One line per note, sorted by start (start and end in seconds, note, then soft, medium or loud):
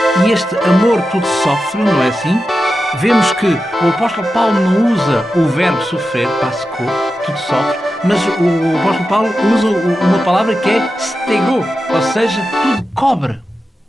0.00 0.20 E4 medium
0.00 0.20 A4 medium
0.00 0.20 C5 medium
0.00 0.25 C5 loud
0.00 0.26 E5 loud
0.56 0.58 C#5 medium
0.56 0.76 D5 loud
0.61 0.83 E4 medium
0.61 0.83 A4 medium
0.61 0.83 C5 medium
0.77 0.92 E5 medium
0.91 1.22 G5 medium
1.23 1.45 E4 medium
1.23 1.45 G4 medium
1.23 1.45 C5 medium
1.23 1.37 A5 medium
1.38 1.68 A5 medium
1.38 1.69 C6 loud
1.80 1.83 C#5 medium
1.84 2.08 E4 medium
1.84 2.08 G4 medium
1.84 2.08 C5 medium
1.84 2.00 D5 loud
2.00 2.16 E5 loud
2.16 2.46 A5 medium
2.47 2.70 F#4 medium
2.47 2.70 A4 medium
2.47 2.70 D5 medium
2.47 2.63 A5 loud
2.62 2.92 F#5 loud
2.62 2.94 D6 loud
3.10 3.32 F#4 medium
3.10 3.32 A4 medium
3.10 3.32 D5 loud
3.10 3.40 F#5 loud
3.44 3.58 E5 medium
3.58 3.74 G5 medium
3.73 3.95 E4 medium
3.73 3.95 A4 medium
3.73 3.96 C5 medium
3.73 4.06 F#5 medium
4.05 4.19 E5 medium
4.22 4.51 C5 medium
4.35 4.58 E4 medium
4.35 4.58 A4 medium
4.35 4.58 B4 medium
4.52 4.81 C5 medium
4.84 5.32 D5 medium
4.98 5.21 E4 medium
4.98 5.21 A4 medium
4.98 5.21 C5 medium
5.31 5.45 C5 medium
5.45 5.60 B4 medium
5.62 5.84 E4 medium
5.62 5.78 A4 medium
5.62 5.84 A4 medium
5.62 5.84 C5 medium
5.78 5.92 B4 medium
5.94 6.42 C5 medium
6.24 6.46 E4 medium
6.24 6.46 G4 medium
6.24 6.46 C5 medium
6.40 6.55 D5 medium
6.56 6.63 E5 medium
6.73 6.88 F#5 medium
6.87 7.09 E4 medium
6.87 7.09 G4 medium
6.87 7.09 C5 medium
6.87 7.17 E5 medium
7.19 7.35 D5 medium
7.34 7.49 F#5 medium
7.49 7.71 D4 medium
7.49 7.72 F#4 medium
7.49 7.72 A4 medium
7.49 7.67 E5 medium
7.66 7.81 D5 medium
7.82 7.98 D5 medium
7.99 8.14 E5 medium
8.12 8.34 D4 medium
8.12 8.35 F#4 medium
8.12 8.35 B4 medium
8.12 8.46 F#5 medium
8.45 8.59 E5 medium
8.60 8.74 G5 medium
8.74 8.97 C4 medium
8.74 8.97 E4 medium
8.74 8.97 A4 medium
8.74 8.89 F#5 medium
8.90 9.07 F#5 medium
9.07 9.14 E5 medium
9.23 9.69 C5 medium
9.38 9.60 C4 medium
9.38 9.60 E4 medium
9.38 9.60 A4 medium
9.70 9.86 C5 medium
9.86 10.30 D5 medium
10.01 10.23 C4 medium
10.01 10.23 E4 medium
10.01 10.23 B4 medium
10.34 10.66 C5 medium
10.64 10.86 C4 medium
10.64 10.86 E4 medium
10.64 10.87 A4 medium
10.64 10.96 F#5 loud
10.98 11.05 E5 medium
11.13 11.45 G5 loud
11.27 11.49 C4 medium
11.27 11.49 E4 medium
11.27 11.49 G4 medium
11.44 11.51 F#5 medium
11.60 11.74 E5 medium
11.76 11.89 E5 medium
11.89 12.11 C4 medium
11.89 12.11 E4 medium
11.89 12.12 A4 medium
11.89 12.07 C5 medium
12.06 12.13 G5 loud
12.20 12.81 A5 loud
12.52 12.74 D4 medium
12.52 12.75 F#4 medium
12.52 12.75 A4 medium